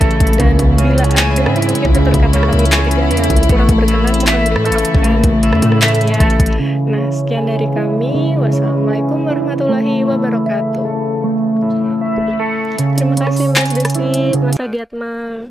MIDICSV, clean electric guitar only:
0, 0, Header, 1, 2, 480
1, 0, Start_track
1, 0, Key_signature, 4, "minor"
1, 0, Tempo, 387097
1, 492, Time_signature, 4, 2, 24, 8
1, 18064, End_track
2, 0, Start_track
2, 0, Title_t, "Clean electric guitar"
2, 0, Program_c, 0, 27
2, 0, Note_on_c, 0, 57, 92
2, 0, Note_on_c, 0, 64, 91
2, 0, Note_on_c, 0, 76, 108
2, 9, Note_on_c, 0, 69, 92
2, 489, Note_off_c, 0, 57, 0
2, 491, Note_off_c, 0, 69, 0
2, 494, Note_off_c, 0, 64, 0
2, 494, Note_off_c, 0, 76, 0
2, 494, Note_on_c, 0, 49, 99
2, 972, Note_on_c, 0, 61, 92
2, 1460, Note_on_c, 0, 80, 115
2, 1938, Note_on_c, 0, 64, 90
2, 2397, Note_off_c, 0, 49, 0
2, 2412, Note_on_c, 0, 49, 93
2, 2880, Note_off_c, 0, 61, 0
2, 2895, Note_on_c, 0, 61, 94
2, 3359, Note_off_c, 0, 80, 0
2, 3374, Note_on_c, 0, 80, 107
2, 3841, Note_off_c, 0, 64, 0
2, 3855, Note_on_c, 0, 64, 92
2, 4331, Note_on_c, 0, 57, 98
2, 4332, Note_off_c, 0, 49, 0
2, 4333, Note_off_c, 0, 80, 0
2, 4334, Note_off_c, 0, 61, 0
2, 4334, Note_off_c, 0, 64, 0
2, 4811, Note_on_c, 0, 64, 87
2, 5294, Note_on_c, 0, 76, 107
2, 5776, Note_on_c, 0, 69, 90
2, 6240, Note_off_c, 0, 57, 0
2, 6255, Note_on_c, 0, 57, 88
2, 6721, Note_off_c, 0, 64, 0
2, 6736, Note_on_c, 0, 64, 93
2, 7200, Note_off_c, 0, 76, 0
2, 7215, Note_on_c, 0, 76, 104
2, 7675, Note_off_c, 0, 69, 0
2, 7689, Note_on_c, 0, 69, 91
2, 8168, Note_off_c, 0, 57, 0
2, 8171, Note_off_c, 0, 69, 0
2, 8173, Note_on_c, 0, 49, 88
2, 8174, Note_off_c, 0, 64, 0
2, 8174, Note_off_c, 0, 76, 0
2, 8652, Note_on_c, 0, 61, 86
2, 9140, Note_on_c, 0, 80, 104
2, 9618, Note_on_c, 0, 64, 86
2, 10077, Note_off_c, 0, 49, 0
2, 10092, Note_on_c, 0, 49, 93
2, 10561, Note_off_c, 0, 61, 0
2, 10576, Note_on_c, 0, 61, 90
2, 11038, Note_off_c, 0, 80, 0
2, 11053, Note_on_c, 0, 80, 105
2, 11519, Note_off_c, 0, 64, 0
2, 11533, Note_on_c, 0, 64, 87
2, 12012, Note_off_c, 0, 49, 0
2, 12012, Note_on_c, 0, 57, 94
2, 12013, Note_off_c, 0, 64, 0
2, 12013, Note_off_c, 0, 80, 0
2, 12014, Note_off_c, 0, 61, 0
2, 12490, Note_on_c, 0, 64, 84
2, 12972, Note_on_c, 0, 76, 101
2, 13455, Note_on_c, 0, 69, 81
2, 13919, Note_off_c, 0, 57, 0
2, 13934, Note_on_c, 0, 57, 86
2, 14399, Note_off_c, 0, 64, 0
2, 14414, Note_on_c, 0, 64, 86
2, 14881, Note_off_c, 0, 76, 0
2, 14896, Note_on_c, 0, 76, 99
2, 15356, Note_off_c, 0, 69, 0
2, 15371, Note_on_c, 0, 69, 87
2, 15849, Note_off_c, 0, 57, 0
2, 15852, Note_off_c, 0, 69, 0
2, 15854, Note_off_c, 0, 64, 0
2, 15854, Note_off_c, 0, 76, 0
2, 15854, Note_on_c, 0, 49, 93
2, 16333, Note_on_c, 0, 61, 88
2, 16821, Note_on_c, 0, 80, 109
2, 17299, Note_on_c, 0, 64, 84
2, 17758, Note_off_c, 0, 49, 0
2, 17772, Note_on_c, 0, 49, 91
2, 18064, Note_off_c, 0, 49, 0
2, 18064, Note_off_c, 0, 61, 0
2, 18064, Note_off_c, 0, 64, 0
2, 18064, Note_off_c, 0, 80, 0
2, 18064, End_track
0, 0, End_of_file